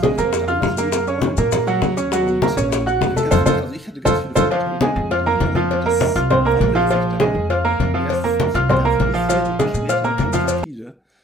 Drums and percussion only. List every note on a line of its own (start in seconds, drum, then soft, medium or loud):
0.03 high bongo medium
0.03 high conga loud
0.03 maracas soft
0.18 high conga soft
0.18 maracas medium
0.33 high bongo medium
0.33 high conga soft
0.33 maracas medium
0.48 high bongo soft
0.48 high conga soft
0.48 maracas soft
0.62 high bongo medium
0.62 low bongo medium
0.62 high conga medium
0.62 maracas soft
0.77 high bongo soft
0.77 maracas medium
0.92 high bongo medium
0.92 high conga soft
0.92 maracas medium
1.07 high conga soft
1.07 maracas soft
1.22 high bongo medium
1.22 high conga loud
1.22 maracas soft
1.37 high bongo soft
1.37 high conga soft
1.37 maracas medium
1.52 high bongo medium
1.52 high conga soft
1.52 low conga medium
1.52 maracas medium
1.67 high bongo soft
1.67 high conga soft
1.67 maracas soft
1.82 high bongo medium
1.82 low bongo medium
1.82 high conga medium
1.82 maracas soft
1.97 high bongo soft
1.97 high conga soft
1.97 maracas medium
2.12 high bongo medium
2.12 high conga soft
2.12 maracas medium
2.27 high bongo soft
2.27 high conga soft
2.27 maracas soft
2.42 high bongo medium
2.42 high conga loud
2.42 maracas soft
2.57 high conga soft
2.57 maracas medium
2.72 high bongo medium
2.72 high conga soft
2.72 maracas medium
2.86 high bongo soft
2.86 high conga soft
2.86 maracas soft
3.01 high bongo medium
3.01 low bongo medium
3.01 high conga medium
3.01 maracas soft
3.17 high bongo soft
3.17 high conga medium
3.17 maracas medium
3.31 low bongo loud
3.31 high conga loud
3.31 maracas loud
3.46 low bongo loud
3.46 high conga loud
3.46 maracas loud
4.06 low bongo medium
4.06 high conga loud
4.06 maracas loud
4.36 low bongo medium
4.36 high conga loud
4.36 maracas loud
4.51 cowbell loud
4.51 high conga soft
4.66 high conga soft
4.81 cowbell medium
4.81 high conga loud
4.96 high conga soft
5.11 cowbell loud
5.11 high conga soft
5.26 high conga soft
5.40 cowbell medium
5.40 high conga medium
5.55 high conga medium
5.71 cowbell loud
5.71 high conga soft
5.86 high conga soft
6.00 cowbell medium
6.00 high conga loud
6.16 cowbell medium
6.16 high conga soft
6.30 cowbell loud
6.30 high conga soft
6.30 low conga medium
6.45 high conga soft
6.61 cowbell medium
6.61 high conga medium
6.75 high conga soft
6.90 cowbell loud
6.90 high conga soft
7.05 high conga soft
7.20 cowbell medium
7.20 high conga loud
7.34 high conga soft
7.50 cowbell loud
7.50 high conga soft
7.65 high conga soft
7.80 cowbell medium
7.80 high conga medium
8.10 cowbell loud
8.10 high conga soft
8.25 high conga soft
8.40 cowbell medium
8.40 high conga loud
8.54 cowbell medium
8.54 high conga soft
8.69 cowbell loud
8.69 high conga soft
8.69 low conga medium
8.85 high conga soft
9.00 cowbell medium
9.00 high conga medium
9.15 high conga soft
9.30 cowbell loud
9.30 high conga soft
9.30 maracas loud
9.45 high conga soft
9.45 maracas soft
9.60 cowbell medium
9.60 high conga loud
9.60 maracas soft
9.74 high conga soft
9.74 maracas medium
9.89 cowbell loud
9.89 high conga soft
9.89 maracas medium
10.04 high conga soft
10.04 maracas soft
10.18 cowbell medium
10.18 high conga medium
10.18 maracas soft
10.33 high conga medium
10.33 maracas medium
10.48 cowbell loud
10.48 high conga soft
10.48 maracas medium